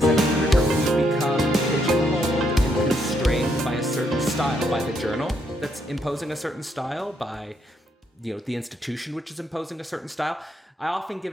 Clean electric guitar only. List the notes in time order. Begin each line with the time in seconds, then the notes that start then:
0.02 muted clean electric guitar stroke
0.18 A#3 D#4 G4
0.37 muted clean electric guitar stroke
0.52 muted clean electric guitar stroke
0.70 F4 G#4 C5
0.86 F4 G#4 C5
1.20 muted clean electric guitar stroke
1.39 F4 G#4 C5
1.73 muted clean electric guitar stroke
1.88 F4 G#4 C5
2.07 muted clean electric guitar stroke
2.22 muted clean electric guitar stroke
2.41 F4 G#4 C5
2.56 muted clean electric guitar stroke
2.75 muted clean electric guitar stroke
2.90 F4 G#4 C5
3.09 muted clean electric guitar stroke
3.24 muted clean electric guitar stroke
3.43 D4 F4 C5
3.59 D4 F4 C5
3.93 muted clean electric guitar stroke
4.11 D4 F4 C5
4.46 muted clean electric guitar stroke
4.61 D4 F4 C5
4.80 muted clean electric guitar stroke
4.95 muted clean electric guitar stroke
5.13 D4 F4 C5
5.29 muted clean electric guitar stroke
5.48 muted clean electric guitar stroke
5.63 D4 F4 C5
5.82 muted clean electric guitar stroke
5.97 muted clean electric guitar stroke
6.16 D#4 G#4 C5
6.31 D#4 G#4 C5
6.66 muted clean electric guitar stroke
6.84 D#4 G#4 C5
7.18 muted clean electric guitar stroke
7.33 D#4 G#4 C5
7.52 muted clean electric guitar stroke
7.68 muted clean electric guitar stroke
7.86 D#4 G#4 C5
8.02 muted clean electric guitar stroke
8.21 muted clean electric guitar stroke
8.36 D#4 G#4 C5
8.55 muted clean electric guitar stroke
8.70 muted clean electric guitar stroke
8.89 D#4 G#4 C5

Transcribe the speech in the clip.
secondhand literature, we become pigeonholed and constrained by a certain style, by the journal that's imposing a certain style, by you know the institution which is imposing a certain style. I often give